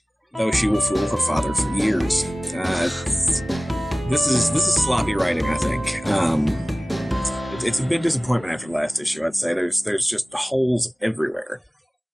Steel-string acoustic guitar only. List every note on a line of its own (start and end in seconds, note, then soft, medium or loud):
0.52 0.74 C3 medium
0.52 0.74 G3 medium
0.52 0.73 B3 medium
0.52 0.72 E4 medium
0.73 0.94 G3 soft
0.73 0.95 B3 soft
0.73 0.95 E4 soft
0.95 1.16 C3 medium
0.95 1.16 G3 medium
0.95 1.15 B3 medium
0.95 1.14 E4 medium
1.15 1.36 G3 soft
1.15 1.37 B3 medium
1.15 1.37 E4 medium
1.36 1.58 C3 medium
1.36 1.59 G3 medium
1.36 1.58 B3 medium
1.36 1.57 E4 medium
1.58 1.79 G3 soft
1.58 1.80 B3 soft
1.58 1.79 E4 soft
1.79 2.01 C3 medium
1.79 2.01 G3 medium
1.79 2.01 B3 medium
1.79 1.99 E4 medium
2.00 2.20 A3 soft
2.00 2.21 C4 soft
2.00 2.21 E4 soft
2.21 2.43 F3 medium
2.21 2.43 A3 medium
2.21 2.43 C4 medium
2.21 2.42 E4 medium
2.43 2.64 A3 soft
2.43 2.64 C4 soft
2.43 2.64 E4 soft
2.64 2.85 F3 medium
2.64 2.86 A3 medium
2.64 2.85 C4 medium
2.64 2.84 E4 medium
2.85 3.06 A3 soft
2.85 3.07 C4 medium
2.85 3.07 E4 medium
3.06 3.28 F3 medium
3.06 3.28 A3 medium
3.06 3.28 C4 medium
3.06 3.27 E4 medium
3.28 3.50 A3 soft
3.28 3.50 C4 soft
3.28 3.49 E4 medium
3.50 3.71 F3 medium
3.50 3.71 A3 medium
3.50 3.71 C4 medium
3.50 3.70 E4 medium
3.71 3.92 A3 soft
3.71 3.93 C4 soft
3.71 3.92 E4 medium
3.92 4.13 E3 medium
3.92 4.14 B3 medium
3.92 4.14 D4 medium
3.92 4.12 G#4 medium
4.13 4.34 B3 soft
4.13 4.34 D4 soft
4.13 4.34 G#4 soft
4.34 4.55 E3 medium
4.34 4.56 B3 medium
4.34 4.55 D4 medium
4.34 4.54 G#4 medium
4.56 4.77 B3 soft
4.56 4.77 D4 soft
4.56 4.77 G#4 medium
4.78 4.98 E3 medium
4.78 4.99 B3 medium
4.78 4.98 D4 medium
4.78 4.97 G#4 medium
4.98 5.19 B3 soft
4.98 5.19 D4 soft
4.98 5.19 G#4 medium
5.19 5.40 E3 medium
5.19 5.41 B3 medium
5.19 5.41 D4 medium
5.19 5.41 G#4 medium
5.42 5.63 B3 soft
5.42 5.63 D4 soft
5.42 5.62 G#4 soft
5.63 5.84 A2 medium
5.63 5.84 E3 medium
5.63 5.84 G3 medium
5.63 5.84 C4 medium
5.63 5.83 E4 medium
5.84 6.06 G3 soft
5.84 6.06 C4 soft
5.84 6.05 E4 soft
6.06 6.27 A2 medium
6.06 6.27 E3 medium
6.06 6.27 G3 medium
6.06 6.26 C4 medium
6.06 6.25 E4 medium
6.26 6.47 G3 medium
6.26 6.48 C4 soft
6.26 6.47 E4 medium
6.48 6.69 E3 medium
6.48 6.69 G3 medium
6.48 6.69 C4 medium
6.48 6.68 E4 medium
6.69 6.90 G3 soft
6.69 6.90 C4 soft
6.69 6.90 E4 medium
6.90 7.11 A2 medium
6.90 7.09 E3 medium
6.90 7.11 G3 medium
6.90 7.11 C4 medium
6.90 7.12 E4 medium
7.10 10.60 C3 medium
7.10 10.62 G3 medium
7.16 10.66 E4 medium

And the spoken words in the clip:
though she will fool her father for years. Uh, this is this is sloppy writing, I think. Um, it, it's a big disappointment after the last issue. I'd say there's there's just holes everywhere.